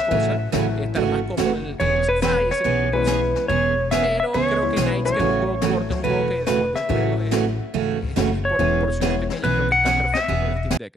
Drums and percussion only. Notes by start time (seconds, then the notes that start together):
0.11 brush sweep
0.53 snare, hi-hat pedal
0.95 brush sweep
1.38 snare, hi-hat pedal
1.80 brush sweep
2.22 snare, hi-hat pedal
2.51 snare
2.65 brush sweep
3.07 snare, hi-hat pedal
3.36 snare
3.49 brush sweep
3.92 snare, hi-hat pedal
4.34 brush sweep
4.77 snare, hi-hat pedal
5.05 snare
5.19 brush sweep
5.62 snare, hi-hat pedal
5.90 kick, snare
6.04 brush sweep
6.47 snare, hi-hat pedal
6.75 snare
6.89 brush sweep
7.32 snare, hi-hat pedal
7.74 brush sweep
8.03 kick
8.17 snare, hi-hat pedal
8.59 brush sweep
9.01 snare, hi-hat pedal
9.30 snare
9.43 brush sweep
9.85 snare, hi-hat pedal
10.15 snare
10.28 brush sweep
10.70 snare, hi-hat pedal